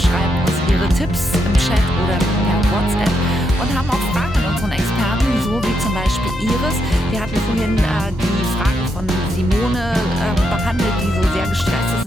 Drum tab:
CC |----------------|----------------|x---------------|----------------|
HH |x---x---x---x---|x---x---x---x---|--x-x-x-x-x-x-x-|x-x-x-x-x-x-x-x-|
SD |----o-------o---|---ooo------o---|----o-------o---|----o-------o---|
BD |o-----o-o-----o-|o-------o-------|o-------o-------|o-------o-------|

CC |----------------|----------------|----------------|
HH |x-x-x-x-x-x-x-x-|x-x-x-x-x-x-x-x-|x-x-x-x-x-x-x-x-|
SD |---oo-------o---|----o-------o---|----o-------o---|
BD |o-------o-------|o-------o-------|o-------o-------|